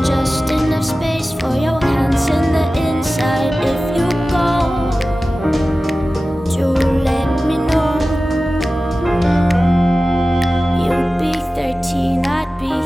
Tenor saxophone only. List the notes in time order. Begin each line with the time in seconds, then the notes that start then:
Already playing: C4
2.13 A#3
2.74 C4
3.05 D#4
3.51 D#4
3.98 D4
4.60 C4
4.91 A#3
5.38 G3
7.06 A#3
7.68 D4
7.99 D#4
8.61 A#3
9.23 D4
9.54 C4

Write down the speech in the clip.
Just enough space for your hands in the inside. If you go, do let me know. You'd be 13, I'd be